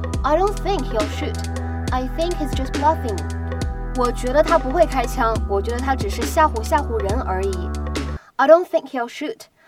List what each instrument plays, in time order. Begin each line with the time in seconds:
Already playing: sub bass E2, synth drone E3 B3 G4
0.04 cross-stick
0.14 sub bass E1, kick, closed hi-hat
0.47 closed hi-hat
0.57 closed hi-hat
0.79 closed hi-hat
0.91 cross-stick
1.01 sub bass E2, snare, closed hi-hat
1.13 cross-stick
1.22 cross-stick
1.35 closed hi-hat
1.44 closed hi-hat
1.56 cross-stick, closed hi-hat
1.88 sub bass E1, kick, closed hi-hat
2.21 closed hi-hat
2.31 closed hi-hat
2.53 kick, closed hi-hat
2.65 cross-stick
2.75 sub bass E2, snare, closed hi-hat
3.09 closed hi-hat
3.18 closed hi-hat
3.30 closed hi-hat
3.52 cross-stick
3.61 sub bass E1, kick, closed hi-hat
3.95 closed hi-hat
4.05 closed hi-hat
4.27 closed hi-hat
4.39 cross-stick
4.49 sub bass F#1, snare, closed hi-hat
4.61 cross-stick
4.70 cross-stick
4.82 closed hi-hat
4.92 closed hi-hat
5.04 cross-stick, closed hi-hat
5.35 sub bass D2, synth drone D3 A3 F#4, kick, closed hi-hat
5.69 closed hi-hat
5.79 closed hi-hat
6.01 kick, closed hi-hat
6.13 cross-stick
6.22 sub bass D2, snare, closed hi-hat
6.56 closed hi-hat
6.66 closed hi-hat
6.78 closed hi-hat
7.00 cross-stick
7.09 sub bass D2, kick, closed hi-hat
7.43 closed hi-hat
7.53 closed hi-hat
7.75 closed hi-hat
7.87 cross-stick
7.96 sub bass D2, snare, closed hi-hat
8.09 cross-stick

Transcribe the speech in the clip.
，I don't think he'll shoot。I think he's just bluffing。我觉得他不会开枪，我觉得他只是吓唬吓唬人而已。I don't think he'll shoot.